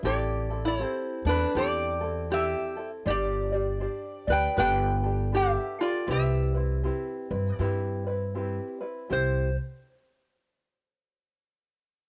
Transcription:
0.03 A1 C4 E4 G4 A4 D5
0.50 C4 E4 A4
0.65 E4 C#5
0.79 C4 E4 G4 A4
0.85 C5
1.25 E2 C4 D4 E4 A4 B4
1.55 E2 C4 E4 G4 A4 D5
2.01 C4 E4 A4
2.30 C4 E4 G4 A4 E5
2.76 C4 E4 A4
3.05 G1 D4 G4 C5 D5
3.10 D5
3.52 D4 G4 D5
3.80 D4 G4 C5 D5
4.27 D2 D4 G4 B4 D5
4.32 G5
4.56 G1 D4 G4 A4 B4 G5
5.03 D4 G4 A4
5.32 D4 G4 A4 B4
5.36 E5
5.79 D4 F4 G4 A4 D5
6.07 C2 C4 E4 G4 B4
6.12 E5
6.55 C4 E4 B4
6.83 C4 E4 G4 B4
7.31 G2 C4 E4 B4
7.55 G2 D5
7.59 C4 E4 G4 B4
8.07 C4 E4 B4
8.35 C4 E4 G4 B4
8.81 C4 E4 B4
9.10 C2 C4 E4 G4 C5

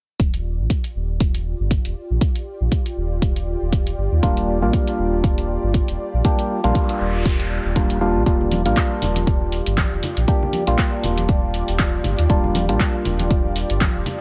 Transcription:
0.19 D#1 F4 G4 D5, kick, closed hi-hat
0.34 closed hi-hat
0.59 A#1
0.70 kick, closed hi-hat
0.84 closed hi-hat
0.95 D#1
1.20 kick, closed hi-hat
1.35 closed hi-hat
1.60 G1
1.71 kick, closed hi-hat
1.85 D#1, closed hi-hat
2.10 A#1
2.21 kick, closed hi-hat
2.35 closed hi-hat
2.61 A#1
2.72 kick, closed hi-hat
2.86 closed hi-hat
2.97 D#1
3.22 kick, closed hi-hat
3.36 closed hi-hat
3.61 D#1
3.73 kick, closed hi-hat
3.87 closed hi-hat
3.98 G1
4.12 D#2
4.23 D#1 G3 A#3 D4 F4, kick, closed hi-hat
4.37 closed hi-hat
4.62 A#1 G3 A#3 D4 F4
4.73 kick, closed hi-hat
4.88 closed hi-hat
4.98 D#1
5.24 kick, closed hi-hat
5.38 closed hi-hat
5.63 G1
5.74 kick, closed hi-hat
5.88 D#1, closed hi-hat
6.14 A#1
6.25 G3 A#3 D4 G4, kick, closed hi-hat, noise sweep
6.39 closed hi-hat
6.64 A#1 G3 A#3 D4 F4, closed hi-hat
6.75 kick, closed hi-hat
6.89 closed hi-hat
7.00 D#1
7.26 kick, closed hi-hat
7.40 closed hi-hat
7.65 D#1
7.76 G3 A#3 D4 F4, kick, closed hi-hat
7.90 closed hi-hat
8.01 G3 A#3 D4 F4
8.15 A#1
8.26 D#1 G3 A#3 D4 F4 G4 D5, kick, closed hi-hat
8.41 low conga
8.52 open hi-hat, high conga
8.66 A#1 G3 A#3 D4 F4, closed hi-hat
8.77 kick, clap, closed hi-hat
9.02 D#1, open hi-hat, low conga
9.16 closed hi-hat, high conga
9.27 kick, closed hi-hat
9.52 open hi-hat
9.66 G1, closed hi-hat
9.77 kick, clap, closed hi-hat, high conga
9.92 D#1
10.03 open hi-hat, low conga
10.17 A#1, closed hi-hat
10.28 G3 A#3 D4 G4, kick, closed hi-hat
10.42 low conga
10.53 open hi-hat, high conga
10.67 A#1 G3 A#3 D4 F4, closed hi-hat
10.78 kick, clap, closed hi-hat
11.04 D#1, open hi-hat, low conga
11.18 closed hi-hat, high conga
11.29 kick, closed hi-hat
11.54 open hi-hat
11.68 D#1, open hi-hat
11.79 kick, clap, closed hi-hat, high conga
12.04 G1, open hi-hat, low conga
12.19 D#2, closed hi-hat
12.30 D#1 G3 A#3 D4 F4, kick, closed hi-hat
12.44 low conga
12.55 open hi-hat, high conga
12.69 A#1 G3 A#3 D4 F4, closed hi-hat
12.80 kick, clap, closed hi-hat
13.05 D#1, open hi-hat, low conga
13.19 closed hi-hat, high conga
13.31 kick, closed hi-hat
13.56 open hi-hat
13.70 G1, closed hi-hat
13.81 kick, clap, closed hi-hat, high conga
13.95 D#1
14.06 open hi-hat, low conga

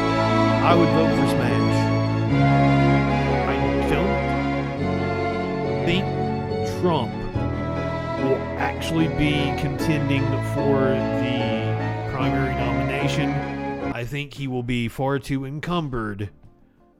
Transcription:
Already playing: A1 A2 A3 C#4 E4 E5
0.10 C#4 C#5 A5
0.30 B3 E4 A4 C#6
0.51 C#4 C#5 A5
0.69 A3 C#4 E4 A4 C#5 C#6
0.91 C#4 C#5 A5
1.10 B3 E4 A4 C#6
1.29 C#4 C#5 A5
1.49 A3 C#4 E4 A4 C#5 C#6
1.70 C#4 C#5 A5
1.89 E4 A4 C#6
2.09 C#4 C#5 A5
2.28 C#2 C#3 G#3 B3 C#4 F4 B4 F5
2.48 C#4 C#5 G#5
2.68 B3 B4 F5
2.89 C#4 C#5 G#5
3.09 B3 G#4 B4 C#5 F5 G#5
3.29 C#4 F#4 C#5 F#5 G#5
3.51 B3 G#4 B4 F5 G#5
3.73 C#4 C#5 G#5
3.92 B3 C#4 F4 G#4 B4 C#5 F5
3.96 F5
4.15 C#4 C#5 G#5
4.37 B3 B4 F5
4.57 C#4 C#5 G#5
4.77 F#1 F#2 A3 F4 A4 F5 F#5
5.00 C#4 F#4 A5
5.21 A3 A4 F#5
5.41 C#4 F#4 A5
5.63 B2 A3 F#4 A4 C#5 F#5
5.84 C#4 F#4 A5
6.06 A2 A3 A4 F#5
6.27 C#4 F#4 A5
6.50 G#2 F#3 A3 A4 C#5 F#5
6.70 C#4 F#4 A5
6.92 A2 A3 A4 F#5
7.13 C#4 F#4 A5
7.33 E1 E2 G#3 C#4 E4 B4 E5 G#5
7.76 C#4 B4 G#5
8.17 E1 E2 B3 C#4 G#4 B4 C#5 G#5
8.58 C#4 G#4 B4 G#5
8.78 E4 E5
8.98 E1 E2 B3 C#4 F#4 G#4 B4 C#5 F#5 G#5
9.38 C#4 B4 G#5
9.78 A1 A2 A3 C#4 E4 A4 C#5 E5 A5
10.18 C#4 A4 E5 A5
10.57 A1 A2 C#4 A4 C#5 A5
10.97 C#4 A4 A5
11.38 A1 A2 C#4 A4 C#5 F#5 A5
11.80 C#4 D#4 A4 D#5 A5
12.00 F#4 F#5
12.19 C#2 C#3 B3 C#4 F4 B4 F5 G#5
12.59 C#4 B4 D#5 G#5
12.99 C#2 C#3 C#4 B4 C#5 G#5
13.20 F#4 F#5
13.40 C#4 G#4 B4 G#5
13.80 C#2 C#3 B3 C#4 F4 G#4 B4 C#5 F5 G#5

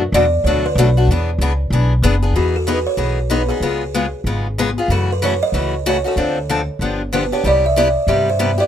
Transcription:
Already playing: F#2
0.12 E2 B2 F#3 A3 D4 F#4 D5
0.44 D2 B2 F#3 A3 D4 F#4 C#5
0.66 B4
0.75 B1 B2 F#3 A3 D4 F#4
0.97 A3 D4 F#4
1.07 E2 E3 B3
1.12 D4 G#4
1.39 C#2 E3 B3 D4 G#4
1.70 B1 E3 B3 D4 G#4
2.02 F#1 E3 B3 D4 G#4
2.22 B3 D4 G#4
2.34 E2 E3 B3 D#4 F#4 G#4
2.56 A4
2.67 E3 B3 D#4 G#4 B4
2.87 C#5
2.97 B1 E3 B3 D#4 G#4
3.30 E3 B3 D#4 G#4 B4
3.49 B3 D#4 G#4
3.60 C#2 C#3 G#3 B3 F4 G#4
3.94 C#3 G#3 B3 F4 G#4
4.24 G#1 C#3 G#3 B3 F4 G#4
4.58 C#3 G#3 B3 F4 G#4
4.78 B3 F4 G#4
4.88 F#2 C#3 E3 A3 C#4 F#4 A4
5.12 B4
5.22 C#3 E3 A3 C#4 F#4 C#5
5.43 D#5
5.52 C#2 C#3 E3 A3 C#4 F#4
5.86 C#3 E3 A3 C#4 F#4 C#5
6.04 A3 C#4 F#4 A4
6.16 D2 D3 F3 C4 D4 A4
6.49 D3 F3 C4 D4 A4
6.79 G1 D3 F3 B3 D4 G4
7.13 D3 F3 B3 D4 G4 B4
7.32 B3 D4 G4 C#5
7.44 C2 C3 G3 B3 E4 G4 D5
7.66 E5
7.76 C3 G3 B3 E4 G4 D5
8.07 G2 C3 G3 B3 E4 G4 E5
8.30 C5
8.39 C3 G3 B3 E4 G4
8.58 B3 E4 G4 D5

